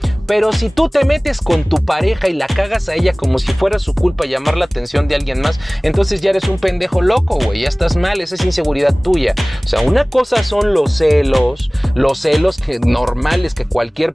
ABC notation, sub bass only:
X:1
M:4/4
L:1/16
Q:"Swing 16ths" 1/4=122
K:Ebm
V:1 name="Sub bass" clef=bass
z E,,, z4 E,,, z E,, E,,, E,,, E,,, z E,, D,, z | z E,,, z4 E,,, z3 E,, E,,, z2 F,,, G,,, | z E,,, z4 E,,, z E,, E,,, E,,, E,,, z E,,, E,,, E,,, | z E,,, z4 E,,, z3 E,, E,,, z2 F,,, G,,, |
z E,,, z4 E,,, z E,, E,,, E,,, E,,, z G,,, F,,, E,,, | z E,,, z4 E,,, z3 E,, E,,, z2 F,,, G,,, | z E,,, z4 E,,, z E,, E,,, E,,, E,,, z E,,, E,,, E,,, |]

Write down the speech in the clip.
Pero si tú te metes con tu pareja y la cagas a ella como si fuera su culpa llamar la atención de alguien más, entonces ya eres un pendejo loco, güey, ya estás mal, esa es inseguridad tuya. O sea, una cosa son los celos, los celos normales que cualquier